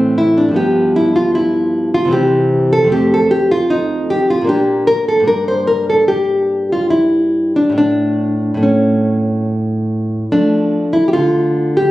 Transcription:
0.00 0.51 A2 medium
0.00 0.51 E3 soft
0.00 0.54 A3 soft
0.00 0.17 C4 medium
0.18 0.37 E4 medium
0.38 0.54 D4 medium
0.48 2.05 G2 soft
0.48 2.06 F3 soft
0.54 2.08 B3 soft
0.54 0.94 G4 medium
0.96 1.15 E4 medium
1.16 1.35 F4 medium
1.35 1.91 E4 medium
1.94 2.12 F4 medium
2.05 2.85 C3 medium
2.05 2.87 E3 soft
2.11 2.88 C4 soft
2.11 2.70 G4 medium
2.73 2.92 A4 medium
2.84 4.41 F2 medium
2.84 4.43 A3 soft
2.90 3.70 C4 soft
2.90 3.12 G4 medium
3.14 3.31 A4 medium
3.31 3.51 G4 medium
3.51 3.71 F4 medium
3.70 4.08 D#4 medium
4.10 4.30 G4 medium
4.30 4.49 F4 medium
4.41 5.21 A#2 medium
4.41 5.22 A#3 soft
4.47 5.24 D4 soft
4.47 4.87 G4 medium
4.87 5.07 A#4 medium
5.08 5.27 A4 medium
5.20 7.69 G2 medium
5.20 7.70 A#3 soft
5.26 7.55 D4 soft
5.26 5.47 A#4 medium
5.48 5.67 C5 medium
5.67 5.88 A#4 medium
5.90 6.08 A4 medium
6.08 6.68 G4 medium
6.72 6.90 F4 medium
6.90 7.52 E4 medium
7.56 7.77 D4 medium
7.70 8.53 A2 soft
7.70 8.56 A3 soft
7.78 8.60 D4 medium
8.54 10.24 A2 soft
8.54 10.25 A3 soft
8.63 9.44 C#4 medium
10.32 10.98 F3 medium
10.32 11.91 A3 soft
10.32 10.92 D4 medium
10.93 11.07 E4 medium
11.08 11.13 G4 soft
11.13 11.80 D3 medium
11.13 11.74 F4 medium
11.77 11.91 G4 medium

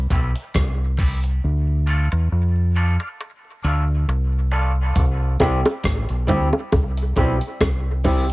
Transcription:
0.10 0.33 B1 medium
0.10 0.21 G3 medium
0.10 0.30 G3 medium
0.10 0.22 C4 medium
0.10 0.30 C4 medium
0.10 0.22 E4 medium
0.10 0.30 E4 medium
0.10 0.30 G4 medium
0.10 kick medium
0.10 closed hi-hat medium
0.10 high bongo soft
0.35 0.44 C3 medium
0.35 closed hi-hat medium
0.54 1.39 C2 medium
0.54 kick loud
0.54 cross-stick loud
0.54 closed hi-hat medium
0.54 high bongo medium
0.79 0.88 C3 medium
0.97 1.09 G3 medium
0.97 1.18 G3 medium
0.97 1.09 C4 medium
0.97 1.18 C4 medium
0.97 1.09 E4 medium
0.97 1.18 E4 medium
0.97 1.18 G4 medium
0.97 kick medium
0.97 open hi-hat medium
0.97 low bongo medium
1.23 1.32 C3 medium
1.23 closed hi-hat soft
1.44 2.09 D2 loud
1.86 1.98 A3 medium
1.86 2.06 A3 medium
1.86 1.98 D4 medium
1.86 2.07 D4 medium
1.86 1.98 F4 medium
1.86 2.07 F4 medium
1.86 2.07 A4 loud
1.86 high bongo medium
2.11 2.20 D2 medium
2.11 2.30 E2 medium
2.11 high bongo medium
2.32 2.97 F2 medium
2.56 2.65 D2 medium
2.56 2.65 A2 medium
2.75 2.86 A3 medium
2.75 2.95 A3 medium
2.75 2.86 D4 medium
2.75 2.95 D4 medium
2.75 2.86 F4 medium
2.75 2.95 F4 medium
2.75 2.95 A4 medium
2.75 low bongo medium
2.99 3.08 D4 medium
2.99 3.09 F4 medium
2.99 high bongo medium
3.21 high bongo medium
3.45 3.53 D2 medium
3.45 3.53 A2 medium
3.63 4.04 D2 medium
3.63 3.74 A3 medium
3.63 3.83 A3 medium
3.63 3.74 D4 medium
3.63 3.83 D4 medium
3.63 3.75 F4 medium
3.63 3.84 F4 medium
3.63 3.84 A4 medium
3.63 high bongo soft
3.88 3.97 D2 medium
3.88 3.97 A2 medium
4.08 4.92 C2 medium
4.08 high bongo medium
4.33 4.41 D2 medium
4.33 4.41 A2 medium
4.51 4.63 A3 medium
4.51 4.71 A3 medium
4.51 4.63 D4 medium
4.51 4.71 D4 medium
4.51 4.63 F4 medium
4.51 4.71 F4 medium
4.51 4.72 A4 medium
4.51 low bongo medium
4.76 4.85 D2 medium
4.76 4.85 A2 medium
4.96 5.36 C2 loud
4.96 kick loud
4.96 closed hi-hat medium
5.40 5.63 C2 loud
5.40 5.59 G3 medium
5.40 5.59 C4 medium
5.40 5.60 E4 medium
5.40 5.60 G4 loud
5.40 kick medium
5.40 cross-stick medium
5.40 closed hi-hat medium
5.40 high bongo medium
5.65 closed hi-hat soft
5.65 high bongo medium
5.84 6.07 A1 medium
5.84 kick loud
5.84 cross-stick loud
5.84 closed hi-hat medium
6.09 6.27 B1 medium
6.09 closed hi-hat soft
6.27 6.51 D2 medium
6.27 6.47 G3 medium
6.27 6.47 C4 medium
6.27 6.47 E4 medium
6.27 6.48 G4 medium
6.27 kick medium
6.27 closed hi-hat medium
6.27 low bongo medium
6.53 high bongo medium
6.72 7.13 C2 medium
6.72 kick loud
6.72 closed hi-hat medium
6.72 high bongo medium
6.97 closed hi-hat medium
7.16 7.40 B1 medium
7.16 7.36 G3 medium
7.16 7.36 C4 medium
7.16 7.36 E4 medium
7.16 7.37 G4 medium
7.16 kick medium
7.16 closed hi-hat medium
7.16 high bongo medium
7.41 closed hi-hat soft
7.61 8.32 C2 medium
7.61 kick loud
7.61 cross-stick loud
7.61 closed hi-hat medium
7.61 high bongo medium
8.04 8.24 G3 medium
8.04 8.24 C4 medium
8.04 8.24 E4 medium
8.04 8.24 G4 medium
8.04 kick medium
8.04 open hi-hat medium
8.04 low bongo medium

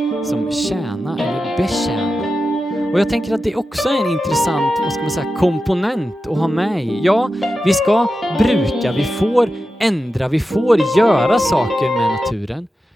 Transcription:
0.00 0.63 D4 loud
0.11 0.45 A3 medium
0.11 0.45 C4 medium
0.11 0.45 D4 medium
0.11 0.46 A4 medium
0.63 1.30 G3 medium
0.63 1.31 A#3 medium
0.63 1.31 D4 medium
0.63 1.31 G4 medium
1.19 1.43 C4 medium
1.19 1.43 F4 medium
1.44 1.68 C4 medium
1.44 1.69 F4 medium
1.71 1.94 A#3 medium
1.71 1.95 D4 medium
1.97 2.20 A#3 medium
1.97 2.21 D4 medium
2.18 2.53 G3 medium
2.18 2.53 A#3 medium
2.18 2.53 D4 medium
2.18 2.53 G4 medium
2.23 3.23 D4 medium
2.70 3.38 G3 medium
2.70 3.38 A#3 medium
2.70 3.38 D4 medium
2.70 3.39 A#4 medium
3.78 3.90 D5 loud
3.91 4.03 C5 medium
4.06 4.19 D5 medium
4.19 4.29 C5 medium
4.27 4.61 G3 medium
4.27 4.61 A#3 medium
4.27 4.61 D4 medium
4.27 4.61 G4 medium
4.31 4.43 A#4 medium
4.45 4.56 G4 medium
4.58 4.81 A#4 medium
4.78 5.45 G3 medium
4.78 5.46 A#3 medium
4.78 5.46 D4 medium
4.78 5.46 A#4 medium
4.83 6.33 G4 loud
6.35 6.69 G3 medium
6.35 6.69 A#3 medium
6.35 6.69 D4 medium
6.35 6.69 A4 medium
6.88 7.54 G3 medium
6.88 7.55 A#3 medium
6.88 7.54 D4 medium
6.88 7.55 G4 medium
7.43 7.54 F5 medium
7.56 7.67 D5 medium
7.69 7.82 C#5 medium
7.82 7.96 C5 medium
7.96 8.09 A#4 loud
8.09 8.19 G4 medium
8.22 8.33 F4 medium
8.35 8.46 D4 medium
8.43 8.77 G3 medium
8.43 8.77 A#3 medium
8.43 8.77 D4 medium
8.43 8.77 G4 medium
8.48 8.61 C#4 medium
8.61 8.74 C4 loud
8.74 8.87 A#3 medium
8.87 8.97 G3 medium
8.94 9.61 G3 medium
8.94 9.62 C4 medium
8.94 9.62 D#4 medium
8.94 9.62 G4 medium
8.99 9.23 G3 loud
10.50 10.84 G3 medium
10.50 10.84 C4 medium
10.50 10.85 D#4 medium
10.50 10.85 A#4 loud
10.80 10.94 C5 loud
10.94 11.05 A#4 medium
11.02 11.69 G3 medium
11.02 11.69 C4 medium
11.02 11.70 D#4 medium
11.02 11.70 F4 medium
11.06 11.18 G4 medium
11.18 11.30 C5 medium
11.32 11.45 C5 loud
11.45 11.56 A#4 loud
11.57 11.69 G4 medium
11.70 11.82 C5 medium
11.83 11.95 C5 medium
11.96 12.08 A#4 medium
12.09 12.21 G4 medium
12.22 12.32 C5 medium

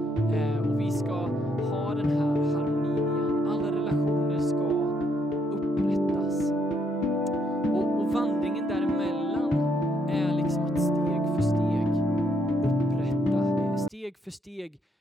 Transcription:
0.00 0.15 D3 medium
0.00 2.00 A3 medium
0.00 0.15 F4 medium
0.00 0.17 F4 medium
0.16 1.11 A2 medium
0.16 2.02 C3 medium
0.16 2.02 E3 medium
0.16 0.33 E4 medium
0.33 0.64 A4 medium
0.64 0.95 D4 medium
0.95 1.26 E4 medium
1.26 1.58 B3 medium
1.58 1.89 A4 medium
1.89 2.03 D4 medium
2.04 2.98 D3 medium
2.04 5.75 D3 medium
2.04 5.74 A3 medium
2.04 2.35 D4 medium
2.04 3.89 F4 medium
2.36 2.66 A4 medium
2.67 2.98 D4 medium
2.97 3.28 A4 medium
3.29 3.60 D4 medium
3.60 3.91 F4 medium
3.91 4.85 D3 medium
3.91 4.07 D4 medium
3.91 5.76 F4 medium
4.07 4.38 A4 medium
4.38 4.69 D4 medium
4.70 5.01 F4 medium
5.01 5.32 D4 medium
5.32 5.63 A4 medium
5.63 5.76 D4 medium
5.77 7.62 G3 medium
5.77 6.72 G3 medium
5.77 7.62 D4 medium
5.77 6.09 D4 medium
5.77 7.62 B4 medium
6.09 6.40 E4 medium
6.40 6.71 D4 medium
6.71 7.02 E4 medium
7.02 7.50 B3 medium
7.02 7.33 D4 medium
7.33 7.65 E4 medium
7.64 8.59 A3 medium
7.64 9.50 A3 medium
7.64 9.50 C4 medium
7.64 7.81 D4 medium
7.64 9.50 E4 medium
7.81 8.12 E4 medium
8.12 8.43 D4 medium
8.43 8.74 E4 medium
8.74 9.06 D4 medium
8.89 9.36 C4 medium
9.05 9.37 E4 medium
9.36 9.50 D4 medium
9.51 11.37 D3 medium
9.51 10.46 D3 medium
9.51 11.37 F3 medium
9.51 13.23 A3 medium
9.51 9.83 D4 medium
9.82 10.14 E4 medium
10.13 10.45 D4 medium
10.45 10.76 E4 medium
10.76 11.24 F3 medium
10.76 11.07 D4 medium
11.07 11.38 E4 medium
11.38 12.33 A2 medium
11.38 13.24 C4 medium
11.38 11.55 D4 medium
11.38 13.24 E4 medium
11.55 11.86 E4 medium
11.86 12.17 D4 medium
12.18 12.49 E4 medium
12.49 12.80 D4 medium
12.64 13.11 C3 medium
12.80 13.11 E4 medium
13.12 13.25 D4 medium
13.26 13.88 G3 medium
13.26 13.88 D4 medium
13.26 13.57 D4 medium
13.26 13.88 B4 medium
13.57 13.88 E4 medium

